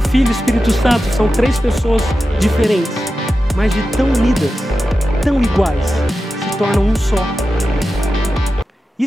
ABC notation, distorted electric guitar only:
X:1
M:4/4
L:1/16
Q:"Swing 16ths" 1/4=139
K:Gm
V:1 name="Distorted electric guitar"
z2 [G,DG] z8 z2 [G,DG] z2 | z2 [G,DG] z8 [G,DG] z [G,DG] z2 | z2 [G,DG] z12 z | z2 [G,DG] z8 [G,DG] z [G,DG] z2 |
z2 [G,DG] z8 [G,DG] z [G,DG] z2 |]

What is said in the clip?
Filho e Espírito Santo são três pessoas diferentes, mas de tão unidas, tão iguais, se tornam um só. E